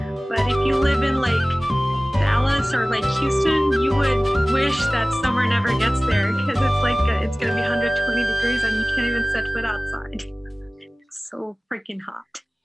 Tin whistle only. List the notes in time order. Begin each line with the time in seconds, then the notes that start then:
0.38 B5
0.50 E6
0.55 D6
0.72 D6
0.82 F6
0.94 E6
1.18 D6
1.28 F6
1.40 E6 G6
1.61 D6
1.70 C6
2.15 B5
2.27 D6
2.49 D6
2.59 F6
2.71 G6
2.76 E6
2.93 D6
3.02 E6
3.15 E6
3.27 D6
3.46 D6
3.51 C6
3.72 G6
3.76 E6
3.91 B5
4.03 E6
4.07 D6
4.24 D6
4.35 F6
4.47 E6
4.69 D6
4.79 F6
4.91 E6
5.13 D6
5.23 C6 D6
5.68 C6
5.80 E6
6.01 E6
6.11 G6
6.23 F6
6.46 E6
6.55 D6 E6
7.43 A6
7.48 G6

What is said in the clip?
But if you live in like Dallas or like Houston, you would wish that summer never gets there because it's like uh, it's going to be 120 degrees and you can't even set foot outside. It's so freaking hot.